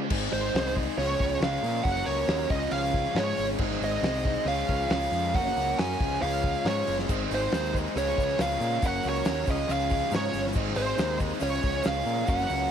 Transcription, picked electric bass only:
0.11 G#1
0.33 G#1
0.54 C2
0.98 C#2
1.21 C#2
1.40 C#2
1.63 A#2
1.86 F#1
2.07 C#2
2.28 D#2
2.50 C#2
2.72 C#2
3.15 G#2
3.38 G#1
3.60 G#1
3.81 G#1
4.02 C2
4.45 C#2
4.70 C#2
4.90 C#2
5.12 F2
5.35 F#1
5.57 C#2
5.79 F#2
6.00 C#2
6.22 C#2
6.65 G#2
6.88 F#1
7.09 G#1
7.31 G#1
7.53 D#2
7.96 C#2
8.18 C#2
8.40 C#2
8.60 A#2
8.83 F#1
9.05 C#2
9.26 D#2
9.48 C#2
9.69 C#2
10.12 G#2
10.33 G1
10.56 G#1
10.76 G#1
10.99 D#2
11.42 C#2
11.64 C#2
11.85 C#2
12.06 A#2
12.29 F#1
12.50 C#2

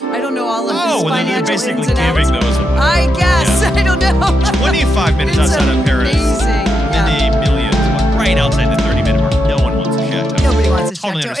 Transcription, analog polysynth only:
0.02 C4 D4 F4 A4
0.29 C4 D4 F4 A4
0.56 C4 D4 F4 G4
0.82 A3 C#4 E4 A4
1.09 A3 C#4 E4 A4
1.35 A3 C#4 E4 A4
1.62 A3 C#4 E4 A4
1.89 G3 C4 E4 G4
2.15 G3 C4 E4 G4
2.42 G3 C4 E4 G4
2.68 G3 C4 E4 A#4
2.95 G3 C4 E4 G4
3.21 G3 C4 E4 G4
3.48 G3 C4 E4 G4
3.74 G3 C4 E4 G4
4.01 G3 C4 E4 A#4
4.27 G3 C4 E4 G4
4.54 G3 C4 E4 G4
4.80 G3 C4 E4 G4
5.07 G3 C4 E4 G4
5.34 G3 C4 E4 G4
5.60 G3 C4 E4 G4
5.86 G3 C4 E4 G4
6.13 A3 C#4 E4 A4
6.40 A3 C#4 E4 A4
6.66 A3 C#4 E4 A4
6.93 A3 C#4 E4 G4
7.19 A3 C#4 E4 A4
7.46 A3 C#4 E4 A4
7.73 A3 C#4 E4 G4
7.99 A3 C#4 E4 A4
8.26 A3 C#4 E4 A4
8.52 A3 C#4 E4 A4
8.79 A3 C#4 E4 A4
9.05 A3 C#4 E4 A4
9.32 A3 C#4 E4 A4
9.58 A3 C#4 E4 A4
9.85 A3 C#4 E4 A4
10.12 A3 C#4 E4 A4
10.38 A3 D4 F4 A4
10.65 A3 D4 F4 A4

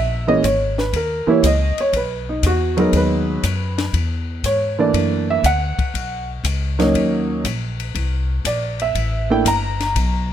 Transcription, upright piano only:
Already playing: E5
0.27 E3 G#3 A#3 C#4 D#5
0.45 C#5
0.79 B4
0.96 A#4
1.27 E3 G3 A#3 E4 C#5
1.46 D#5
1.81 C#5
1.97 B4
2.29 D#4
2.46 F#4
2.77 F#3 G#3 B3 D#4 A#4
2.92 A#4
2.96 B4
4.46 C#5
4.79 E3 A3 A#3 D4 D5
5.30 E5
5.46 F#5
6.79 F#3 A#3 C#4 D#4
8.47 D5
8.82 E5
9.30 A3 A#3 D4 E4 G5
9.48 A#5

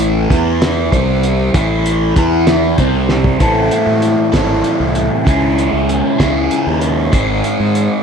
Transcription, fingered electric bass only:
Already playing: A1
0.31 E2
0.92 C2
1.54 A1
2.17 E2
2.79 C2
3.41 A1
3.87 A2
4.34 G#1
4.80 C2
5.26 C#2
5.73 C#2
6.20 C#2
6.67 D#2
7.14 G#1
7.60 G#2

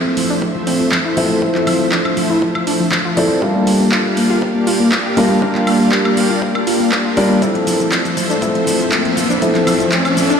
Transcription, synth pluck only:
0.05 F3
0.17 F3
0.30 D4
0.42 F3
0.55 F3
0.67 C4
0.80 F3
0.92 F3
1.05 E4
1.17 F3
1.30 F3
1.42 F4
1.55 F3
1.67 F3
1.80 F3
1.92 D4
2.05 F3
2.17 F3
2.30 E4
2.42 F3
2.55 F3
2.67 D4
2.80 F3
2.92 F3
3.05 F4
3.17 F3
3.30 F3
3.42 G4
3.55 A#3
3.67 A#3
3.80 A#3
3.92 F4
4.05 A#3
4.17 A#3
4.30 F4
4.42 A#3
4.55 A#3
4.67 F4
4.80 A#3
4.92 A#3
5.05 G4
5.17 A#3
5.30 A#3
5.42 A#4
5.55 A#3
5.67 A#3
5.80 A#3
5.92 G4
6.05 A#3
6.17 A#3
6.30 F4
6.42 A#3
6.55 A#3
6.67 F4
6.80 A#3
6.92 A#3
7.05 F4
7.17 A#3
7.30 A#3
7.42 E4
7.55 F3
7.67 F3
7.80 F3
7.92 C4
8.05 F3
8.17 F3
8.30 D4
8.42 E4
8.55 F3
8.67 F3
8.80 F3
8.92 C4
9.05 F3
9.17 F3
9.30 D4
9.42 E4
9.55 F3
9.67 F3
9.80 F3
9.92 C4
10.05 F3
10.17 F3
10.30 D4

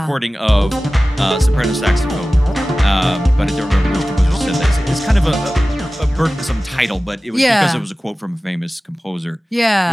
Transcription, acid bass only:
0.48 D3
0.61 A3
0.71 C4
0.85 D3
1.18 C3
1.41 C4
1.54 D3
1.87 D3
2.00 D4
2.10 C3
2.33 D3
2.46 A3
2.56 C4
2.69 D3
3.02 C3
3.25 C4
3.38 D3
3.71 D3
3.84 D4
3.95 C3
4.18 D3
4.31 A3
4.41 C4
4.54 D3
4.87 C3
5.10 C4
5.23 D3
5.56 D3
5.69 D4
5.79 C3
6.02 D3
6.15 A3
6.25 C4
6.38 D3
6.72 C3
6.95 C4
7.08 D3
7.41 D3
7.54 D4
7.64 C3

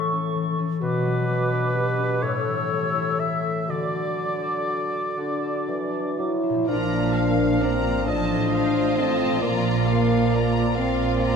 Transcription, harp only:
Already playing: A2 E3 C#4 E4 A4
0.13 C#4
0.35 E3
0.58 C#4
0.81 B2
1.05 F#3
1.28 B3
1.53 D4
1.76 F#4
1.99 D4
2.23 A2
2.46 E3
2.71 G3
2.95 E4
3.19 A4
3.44 E4
3.69 D3
3.93 F#3
4.18 D4
4.42 A4
4.67 F#4
4.92 A4
5.17 F#4
5.42 A4
5.68 F#3
5.93 D4
6.19 F#3
6.43 D4
6.50 A#2
6.54 F3
6.58 D4
6.63 A#4
7.88 A2
7.93 F3
7.97 D#4
8.02 C5
9.25 A#2
9.29 F3
9.34 D4
9.38 D5

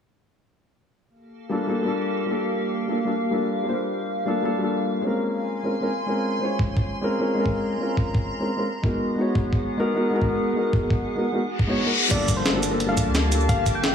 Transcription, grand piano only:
1.49 G3 A#3 D4 F4 A4
1.67 G3 A#3 D4 F4 A4
1.83 G3 A#3 D4
1.87 F4 A4
2.26 G3 A#3 D4
2.30 F4 A4
2.88 G3 A#3 D4 F4 A4
3.05 G3 A#3 D4 F4 A4
3.31 G3 A#3 D4 F4 A4
3.64 G3 A#3 D4
3.68 F4 C5
4.25 G3 A#3 D4 F4 A4
4.43 G3 A#3 D4 F4 A4
4.58 G3 A#3 D4 F4
4.64 A4
5.01 G#3 C4 C#4
5.05 F4 A#4
5.63 G#3 C4 C#4 F4 A#4
5.81 G#3 C4 C#4 F4 A#4
6.06 G#3 C4 C#4 F4 A#4
6.40 G#3 C#4 F4 C5
6.45 C#5
7.01 G#3 C4 C#4 F4 A#4
7.19 G#3 C4 C#4 F4 A#4
7.35 G#3 C4 C#4
7.39 F4 A#4
7.78 G#3 C4 C#4
7.82 F4 A#4
8.39 G#3 C4 C#4 F4 A#4
8.57 G#3 C4 C#4 F4 A#4
8.82 G#3 B3 D#4 F#4 A#4
9.16 G#3 B3 D#4
9.20 F#4 C#5
9.77 G#3 B3 D#4 F#4 A#4
9.94 G#3 B3 D#4 F#4 A#4
10.10 G#3 B3 D#4
10.14 F#4 A#4
10.53 G#3 B3 D#4
10.57 F#4 A#4
11.15 G#3 B3 D#4 F#4 A#4
11.32 G#3 B3 D#4 F#4 A#4
11.67 G#3 B3 D#4 F#4 C#5
11.84 G#3 B3 D#4 F#4 A#4
12.09 G3 A#3 D4
12.13 F4 A4
12.53 G3 A#3 D4 F4 A4
12.70 G3 A#3 D4 F4 A4
12.86 G3 A#3 D4
12.90 F4 A4
13.29 G3 A#3 D4
13.33 F4 A4
13.91 G3 A#3

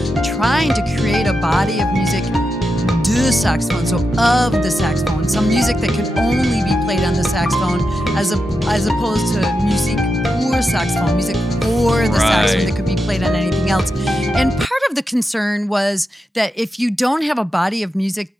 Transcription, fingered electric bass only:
Already playing: F1
0.43 A#1
0.86 F1
1.25 A#1
1.52 G#1
1.95 A#1
2.61 A#1
3.05 F1
3.43 A#2
3.71 A#1
4.14 A#1
4.80 F1
5.23 C2
5.62 F1
5.89 D#2
6.32 F1
6.98 F1
7.40 C2
7.80 F1
8.06 D#2
8.50 F1
9.16 A#1
9.59 F1
9.98 A#1
10.24 G#1
10.68 A#1
11.34 A#1
11.77 F1
12.16 G#1
12.43 A#1
12.86 A#1
13.52 F1
13.95 C2
14.34 F1
14.61 D#2

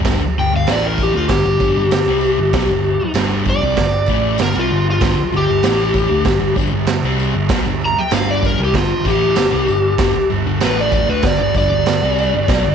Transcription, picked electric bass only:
0.06 G1
0.38 G1
0.54 G1
0.68 A1
1.14 D2
1.29 G1
1.45 G1
1.60 G1
1.77 G1
2.07 C2
2.38 G1
2.53 B1
2.67 G1
2.99 muted picked electric bass stroke
3.14 G1
3.61 C2
3.78 G1
4.08 A1
4.40 G1
4.55 C2
4.72 G1
5.02 G1
5.33 G1
5.50 G1
5.67 A1
6.11 D2
6.25 G1
6.41 G1
6.56 G1
6.71 G1
7.03 C2
7.34 G1
7.49 B1
7.65 G1
8.11 G1
8.59 C2
8.75 G1
9.05 A1
9.37 G1
9.53 C2
9.70 G1
9.98 G1
10.31 G1
10.47 G1
10.63 A1
11.10 D2
11.23 G1
11.41 G1
11.54 G1
11.70 G1
12.02 C2
12.34 G1
12.49 B1
12.65 G1

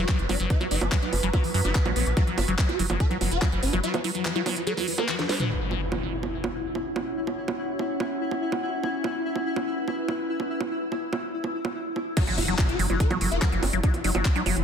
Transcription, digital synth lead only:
0.09 F#3
0.19 F#3
0.29 D4
0.40 F#3
0.50 E4
0.61 F#3
0.71 E4
0.81 F#3
0.92 F#3
1.02 E4
1.13 F#3
1.23 F#3
1.33 F#4
1.44 F#3
1.54 F#3
1.65 E4
1.75 F#3
1.86 F#3
1.96 C#4
2.06 F#3
2.17 F#4
2.27 F#3
2.38 F#4
2.48 F#3
2.58 F#3
2.69 F#4
2.79 F#3
2.90 F#3
3.00 A#4
3.11 F#3
3.21 F#3
3.31 F#4
3.42 F#3
3.52 F#3
3.63 D4
3.73 F#3
3.84 F#4
3.94 F#3
4.04 F#4
4.15 F#3
4.25 F#3
4.36 F#4
4.46 F#3
4.56 F#3
4.67 A#4
4.77 F#3
4.88 F#3
4.98 B4
5.09 F#3
5.19 F#3
5.29 C#5
5.40 F#3
12.17 F#4
12.27 F#3
12.38 F#4
12.48 F#3
12.58 F#3
12.69 F#4
12.79 F#3
12.90 F#3
13.00 A#4
13.11 F#3
13.21 F#3
13.31 F#4
13.42 F#3
13.52 F#3
13.63 D4
13.73 F#3
13.83 E4
13.94 F#3
14.04 E4
14.15 F#3
14.25 F#3
14.36 E4
14.46 F#3
14.56 F#3

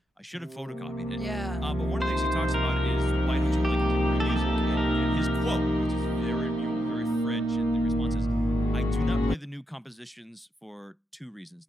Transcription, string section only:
0.34 C3
0.69 A#3
0.84 F3
2.03 D#4
2.61 G4
7.01 A#2
7.80 D#3
8.50 G#3 F#4
9.04 C#4

